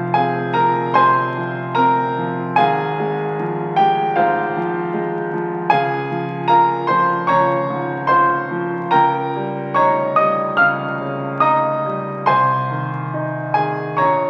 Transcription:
0.00 0.92 F1 medium
0.00 0.92 F2 medium
0.00 0.40 F3 medium
0.00 0.11 F4 medium
0.00 0.11 C5 medium
0.00 0.14 F5 medium
0.14 0.80 C4 soft
0.14 0.53 G#4 medium
0.14 0.53 F5 medium
0.14 0.55 G#5 medium
0.54 1.21 F3 medium
0.54 0.93 A#4 medium
0.54 0.95 A#5 medium
0.94 1.61 C3 soft
0.94 1.72 C5 medium
0.94 1.73 G#5 medium
0.94 1.76 C6 loud
1.37 2.01 F3 soft
1.75 2.42 C4 medium
1.75 2.54 A#4 medium
1.75 2.58 A#5 loud
2.18 2.59 F3 medium
2.56 4.13 G#1 medium
2.56 4.14 G#2 medium
2.56 3.74 G#4 medium
2.56 3.74 F5 medium
2.56 3.77 G#5 loud
2.99 3.63 G#3 medium
3.39 4.02 F3 medium
3.76 4.41 G#3 medium
3.76 4.14 G4 medium
3.76 4.17 G5 loud
4.16 5.69 G#2 medium
4.16 5.29 F4 medium
4.16 5.29 C5 medium
4.16 5.32 F5 medium
4.57 5.18 F3 medium
4.94 5.56 G#3 medium
5.33 5.72 F3 medium
5.70 7.26 C#2 medium
5.70 6.46 G#4 medium
5.70 6.46 F5 medium
5.70 6.50 G#5 loud
6.11 6.75 F3 medium
6.48 7.14 F4 medium
6.48 6.87 A#4 medium
6.48 6.87 F5 medium
6.48 6.89 A#5 loud
6.87 7.54 F3 medium
6.87 7.26 C5 medium
6.87 7.29 C6 loud
7.27 8.89 C#2 medium
7.27 8.05 C#5 medium
7.27 8.05 A#5 medium
7.27 8.08 C#6 loud
7.70 8.34 G#2 soft
8.07 8.76 F4 medium
8.07 8.88 C5 medium
8.07 8.92 C6 loud
8.51 8.93 F3 medium
8.91 10.57 C#2 medium
8.91 9.73 A#4 medium
8.91 9.73 G5 medium
8.91 9.74 A#5 loud
9.36 10.03 G3 medium
9.74 10.44 D#4 medium
9.74 10.15 C#5 medium
9.74 10.15 A#5 medium
9.74 10.18 C#6 loud
10.16 10.85 G3 medium
10.16 10.56 D#5 medium
10.16 10.59 D#6 loud
10.57 12.25 C#2 medium
10.57 11.39 F5 medium
10.57 11.42 F6 loud
11.01 11.69 C#3 soft
11.40 12.11 D#4 medium
11.40 12.24 D#5 medium
11.40 12.24 A#5 medium
11.40 12.27 D#6 loud
11.86 12.29 G3 soft
12.26 13.97 C2 medium
12.26 13.53 C5 medium
12.26 13.53 G#5 medium
12.26 13.56 C6 loud
12.71 13.40 D#3 medium
13.14 13.83 D#4 soft
13.54 14.00 D#3 soft
13.54 13.96 G#4 medium
13.54 13.99 G#5 medium
13.97 14.29 A#1 medium
13.97 14.29 C#5 medium
13.97 14.29 A#5 medium
13.97 14.29 C#6 medium

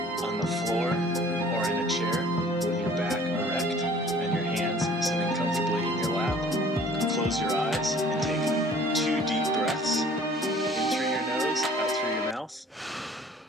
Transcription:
0.00 0.42 F3 medium
0.00 6.27 F3 medium
0.00 2.62 G#3 medium
0.00 1.40 C4 medium
0.00 7.84 C4 medium
0.00 0.18 G#4 medium
0.00 3.54 G#4 medium
0.00 0.17 F5 medium
0.00 7.41 F5 medium
0.00 0.42 C6 medium
0.00 riser medium
0.18 0.41 G#4 medium
0.18 shaker medium
0.42 0.66 F3 medium
0.42 0.88 F5 medium
0.66 0.90 F4 medium
0.66 shaker medium
0.91 1.14 F3 medium
0.91 1.40 G#5 medium
1.15 1.39 C5 medium
1.15 shaker medium
1.40 1.63 C4 medium
1.40 1.89 A#5 loud
1.64 1.88 G#4 medium
1.64 shaker medium
1.88 2.12 F4 medium
1.88 2.37 C6 medium
2.13 2.36 F3 medium
2.13 shaker medium
2.37 2.61 F3 medium
2.37 2.86 C5 medium
2.61 2.76 G#3 medium
2.61 shaker medium
2.86 3.00 F3 medium
2.86 3.35 D#5 medium
3.10 3.33 C4 loud
3.10 shaker medium
3.35 3.58 C4 medium
3.35 3.80 F5 loud
3.59 3.83 G#4 medium
3.59 shaker medium
3.83 4.07 F5 medium
3.83 4.32 G5 medium
4.08 4.31 G#4 medium
4.08 shaker medium
4.32 4.56 F3 medium
4.32 4.81 F5 medium
4.57 4.80 F4 medium
4.57 shaker medium
4.81 5.04 F3 medium
4.81 5.27 G#5 medium
5.05 5.29 C5 medium
5.05 shaker medium
5.30 5.53 C4 medium
5.30 5.79 A#5 loud
5.54 5.78 G#4 medium
5.54 shaker medium
5.79 6.02 F4 medium
5.79 6.28 C6 medium
6.03 6.27 F3 medium
6.03 shaker medium
6.27 10.18 D#3 medium
6.27 6.51 D#3 medium
6.27 6.77 D#5 medium
6.27 kick medium
6.46 11.29 A#3 medium
6.52 6.66 G3 medium
6.52 mid tom medium
6.52 shaker medium
6.76 6.91 D#3 medium
6.76 7.25 F5 medium
6.76 kick loud
7.01 7.24 A#3 medium
7.01 shaker medium
7.25 7.48 A#3 medium
7.25 7.74 G5 loud
7.25 kick loud
7.49 7.73 G4 medium
7.49 shaker medium
7.74 7.97 D#5 medium
7.74 8.23 A#5 medium
7.74 kick loud
7.74 clap medium
7.94 12.31 D#5 medium
7.98 8.21 G4 medium
7.98 shaker medium
8.22 8.46 D#3 medium
8.22 8.72 D#5 medium
8.22 kick medium
8.47 8.70 D#4 medium
8.47 mid tom medium
8.47 shaker medium
8.71 8.95 D#3 loud
8.71 9.20 F5 loud
8.71 kick loud
8.96 9.19 A#4 medium
8.96 shaker medium
9.20 9.43 A#3 medium
9.20 9.66 G5 loud
9.20 kick loud
9.45 9.68 G4 medium
9.45 shaker medium
9.57 mid tom medium
9.69 9.92 D#4 medium
9.69 10.18 A#5 medium
9.69 kick loud
9.69 clap medium
9.93 10.17 D#3 medium
9.93 shaker medium
10.18 12.31 C3 medium
10.18 10.41 D#3 medium
10.18 10.67 D#5 medium
10.18 kick medium
10.42 10.56 G3 medium
10.42 mid tom medium
10.42 shaker medium
10.66 10.81 D#3 medium
10.66 11.15 G5 loud
10.66 kick loud
10.84 12.31 C4 medium
10.91 11.14 C4 loud
10.91 shaker medium
11.15 11.39 C4 medium
11.15 11.64 A#5 loud
11.15 kick loud
11.40 11.63 G4 medium
11.40 shaker medium
11.64 11.88 D#5 loud
11.64 12.13 C6 medium
11.64 kick loud
11.64 clap medium
11.89 12.12 G4 medium
11.89 shaker medium
12.13 12.31 D#3 medium
12.13 12.31 D#5 medium
12.13 kick loud

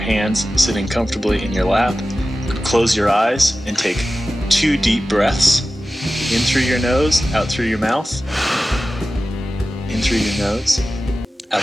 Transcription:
0.00 0.51 G1 loud
0.00 0.53 G2 medium
0.00 0.54 G3 medium
0.10 kick loud
0.10 crash medium
0.41 crash medium
0.54 0.82 C1 medium
0.54 0.83 C2 medium
0.54 0.83 C3 medium
0.54 kick loud
0.70 snare loud
0.70 crash medium
0.84 1.12 C1 medium
0.84 1.08 C2 medium
1.00 crash medium
1.28 1.56 A#1 medium
1.28 1.57 A#2 loud
1.28 1.57 A#3 loud
1.28 kick loud
1.28 crash medium
1.58 1.86 A#1 medium
1.58 1.87 A#2 loud
1.58 1.87 A#3 loud
1.58 kick loud
1.58 crash medium
1.87 2.15 G1 loud
1.87 2.16 G2 loud
1.87 2.17 G3 loud
1.87 snare loud
1.87 crash medium
2.16 2.45 C1 medium
2.16 2.44 C2 medium
2.16 2.45 C3 loud
2.16 kick loud
2.16 crash medium
2.46 2.75 C1 loud
2.46 2.75 C2 loud
2.46 2.76 C3 loud
2.46 kick loud
2.46 crash medium
2.76 3.05 C1 medium
2.76 3.00 C2 medium
2.76 crash medium
3.07 snare loud
3.07 crash loud
3.36 3.65 C1 loud
3.36 3.60 C2 medium
3.36 crash medium
3.67 crash medium
3.95 4.38 A#1 loud
3.95 4.39 A#2 medium
3.95 4.40 A#3 loud
3.95 kick loud
3.95 crash medium
4.27 snare loud
4.27 crash medium
4.40 5.26 G1 medium
4.40 5.28 G2 medium
4.40 5.29 G3 medium
4.40 kick loud
4.56 crash soft
4.86 kick loud
4.86 crash medium
5.16 crash medium
5.29 5.58 C1 medium
5.29 5.57 C2 medium
5.29 5.58 C3 medium
5.29 kick loud
5.46 snare loud
5.46 crash medium
5.58 5.88 C1 medium
5.58 5.82 C2 medium
5.75 crash medium
6.02 6.32 D#1 medium
6.02 6.32 D#2 loud
6.02 6.32 D#3 loud
6.06 snare medium
6.21 snare medium
6.33 6.62 C1 loud
6.33 6.62 C2 medium
6.33 6.62 C3 loud
6.33 high tom medium
6.49 high tom medium
6.63 6.91 G1 loud
6.63 6.92 G2 loud
6.63 6.92 G3 loud
6.63 mid tom medium
6.78 mid tom medium
6.92 7.21 D#1 medium
6.92 7.21 D#2 medium
6.92 7.22 D#3 loud
6.92 floor tom loud
7.08 floor tom medium
7.22 7.50 C1 loud
7.22 7.51 C2 loud
7.22 7.51 C3 loud
7.22 kick loud
7.22 crash loud
7.52 7.81 C1 medium
7.52 7.76 C2 medium
7.52 crash medium
7.82 snare loud
7.82 crash loud
8.12 8.39 C1 medium
8.12 8.36 C2 medium
8.12 crash medium
8.41 crash medium
8.71 9.12 A#1 loud
8.71 9.15 A#2 loud
8.71 9.15 A#3 loud
8.71 kick loud
8.71 crash medium
9.00 snare loud
9.00 crash medium
9.15 10.00 G1 medium
9.15 10.03 G2 medium
9.15 10.04 G3 loud
9.15 kick loud
9.31 crash medium
9.60 kick loud
9.60 crash medium
9.89 crash medium
10.04 10.32 C1 loud
10.04 10.32 C2 medium
10.04 10.34 C3 loud
10.04 kick loud
10.19 snare loud
10.19 crash medium
10.33 10.62 C1 medium
10.33 10.57 C2 medium
10.48 crash medium
10.77 11.06 A#1 medium
10.77 11.05 A#2 loud
10.77 11.05 A#3 loud
10.77 kick loud
10.77 crash medium
11.06 11.25 A#1 medium
11.06 11.25 A#2 loud
11.06 11.25 A#3 loud
11.06 kick loud
11.06 crash medium

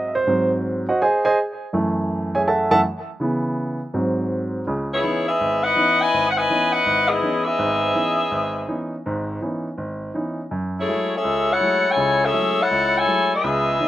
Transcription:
0.00 0.23 G#2 medium
0.00 0.24 F#3 soft
0.00 0.24 C4 medium
0.00 0.15 D#5 medium
0.15 0.49 C5 medium
0.27 0.85 G#2 medium
0.27 0.85 F#3 soft
0.27 0.86 C4 medium
0.89 1.01 F#4 medium
0.89 1.01 C5 medium
0.89 1.01 D#5 medium
0.89 1.01 F#5 medium
1.02 1.24 G#4 medium
1.02 1.24 C5 medium
1.02 1.24 D#5 medium
1.02 1.23 G#5 medium
1.25 1.37 G#4 medium
1.25 1.37 C5 medium
1.25 1.37 D#5 medium
1.25 1.37 G#5 medium
1.73 2.69 F#2 medium
1.73 2.69 E3 medium
1.73 2.70 A3 medium
2.35 2.47 G#4 medium
2.35 2.47 C#5 medium
2.35 2.46 E5 medium
2.35 2.41 G#5 medium
2.43 2.46 G#5 medium
2.48 2.70 A4 medium
2.48 2.70 E5 medium
2.48 2.70 F#5 medium
2.48 2.70 A5 medium
2.71 2.82 F#2 medium
2.71 2.82 E3 soft
2.71 2.83 A3 medium
2.71 2.79 A4 medium
2.71 2.79 E5 medium
2.71 2.79 F#5 medium
2.71 2.79 A5 loud
3.20 3.78 C#3 medium
3.20 3.78 E3 soft
3.20 3.79 B3 medium
3.94 4.63 G#2 medium
3.94 4.64 F#3 soft
3.94 4.64 C4 medium
4.67 4.99 C#2 medium
4.67 4.99 C#3 medium
4.92 5.26 B3 medium
4.92 5.26 E4 medium
4.92 5.26 G#4 medium
4.92 5.26 C#5 loud
5.03 5.29 E3 medium
5.03 5.29 B3 medium
5.03 5.29 C#4 soft
5.03 5.29 D#4 medium
5.27 5.61 B3 medium
5.27 5.62 G#4 medium
5.27 5.62 D#5 medium
5.27 5.61 E5 loud
5.41 5.72 G#1 medium
5.63 5.99 E4 loud
5.63 5.99 B4 loud
5.63 5.98 D#5 loud
5.63 6.00 F#5 loud
5.76 6.02 E3 medium
5.76 6.02 B3 soft
5.76 6.02 C#4 soft
5.76 6.02 D#4 medium
6.00 6.28 E4 loud
6.00 6.28 B4 medium
6.00 6.27 D#5 loud
6.00 6.28 G#5 loud
6.14 6.45 G#1 medium
6.29 6.38 F#5 medium
6.36 6.70 E4 medium
6.36 6.70 B4 loud
6.36 6.71 D#5 loud
6.36 6.73 G#5 loud
6.50 6.75 E3 medium
6.50 6.76 B3 soft
6.50 6.75 C#4 medium
6.50 6.76 D#4 medium
6.71 7.07 E4 loud
6.71 7.09 B4 medium
6.71 7.07 D#5 loud
6.71 7.09 F#5 loud
6.86 7.18 G#1 medium
7.08 7.44 B3 medium
7.08 7.46 E4 medium
7.08 7.44 G#4 medium
7.08 7.43 D#5 loud
7.22 7.48 E3 medium
7.22 7.48 B3 soft
7.22 7.48 C#4 soft
7.22 7.48 D#4 medium
7.44 8.92 B3 medium
7.44 8.92 G#4 loud
7.44 8.91 D#5 medium
7.44 8.91 E5 loud
7.59 7.91 G#1 medium
7.59 7.91 G#2 medium
7.95 8.20 E3 medium
7.95 8.21 B3 soft
7.95 8.21 C#4 soft
7.95 8.21 D#4 medium
8.31 8.63 G#1 medium
8.68 8.94 E3 soft
8.68 8.94 B3 soft
8.68 8.94 C#4 soft
8.68 8.94 D#4 medium
9.06 9.37 G#1 medium
9.06 9.37 G#2 medium
9.41 9.67 E3 medium
9.41 9.67 B3 soft
9.41 9.67 C#4 medium
9.41 9.67 D#4 medium
9.78 10.09 G#1 medium
10.14 10.40 E3 medium
10.14 10.40 B3 soft
10.14 10.40 C#4 soft
10.14 10.40 D#4 medium
10.51 10.83 F#2 medium
10.79 11.12 A3 medium
10.79 11.11 E4 medium
10.79 11.12 G#4 medium
10.79 11.12 C#5 medium
10.88 11.13 F#3 medium
10.88 11.13 G#3 medium
10.88 11.13 A3 medium
10.88 11.13 E4 medium
11.15 11.50 C#4 medium
11.15 11.50 G#4 medium
11.15 11.50 A4 medium
11.15 11.50 E5 loud
11.25 11.56 C#2 medium
11.51 11.86 E4 loud
11.51 11.86 A4 loud
11.51 11.86 C#5 loud
11.51 11.87 F#5 loud
11.60 11.86 F#3 medium
11.60 11.86 G#3 medium
11.60 11.86 A3 medium
11.60 11.86 E4 medium
11.89 12.23 E4 loud
11.89 12.23 A4 medium
11.89 12.23 C#5 loud
11.89 12.24 G#5 loud
11.96 12.29 C#2 medium
11.96 12.28 C#3 medium
12.24 12.59 C#4 medium
12.24 12.59 G#4 medium
12.24 12.59 A4 medium
12.24 12.59 E5 loud
12.33 12.59 F#3 medium
12.33 12.59 G#3 medium
12.33 12.59 A3 soft
12.33 12.59 E4 medium
12.60 12.95 E4 loud
12.60 12.96 A4 medium
12.60 12.96 C#5 medium
12.60 12.96 F#5 loud
12.71 13.02 C#2 medium
12.98 13.33 E4 loud
12.98 13.32 A4 loud
12.98 13.33 C#5 medium
12.98 13.33 G#5 loud
13.07 13.32 F#3 soft
13.07 13.32 G#3 soft
13.07 13.32 A3 soft
13.07 13.32 E4 medium
13.34 13.88 B3 medium
13.34 13.88 G#4 medium
13.34 13.88 D#5 medium
13.34 13.88 E5 loud
13.44 13.75 C#2 medium
13.44 13.75 C#3 medium
13.80 13.88 E3 medium
13.80 13.88 B3 soft
13.80 13.88 C#4 medium
13.80 13.88 D#4 medium

